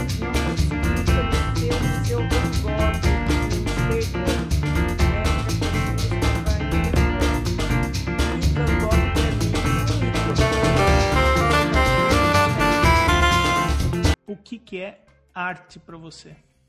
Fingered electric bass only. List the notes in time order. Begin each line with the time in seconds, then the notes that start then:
Already playing: C2
0.34 C2
0.58 D2
0.83 F1
1.08 F1
1.45 A1
1.70 F1
1.94 A1
2.30 A1
2.55 C2
2.79 E1
3.04 G1
3.41 A#1
3.66 G1
3.90 C2
4.27 C2
4.51 D2
4.75 F1
5.00 F1
5.37 A1
5.63 F1
5.87 A1
6.22 A1
6.47 C2
6.71 E1
6.96 G1
7.33 A#1
7.58 G1
7.81 C2
8.19 C2
8.43 D2
8.67 F1
8.91 F1
9.29 A1
9.53 F1
9.78 A1
10.14 A1
10.38 C2
10.64 E1
10.87 G1
11.12 G1
11.37 D2
11.85 G1
11.99 muted fingered electric bass stroke
12.10 G2
12.34 G2
12.59 G1
12.83 F1
13.07 F1
13.31 C2
13.80 F1
14.04 F2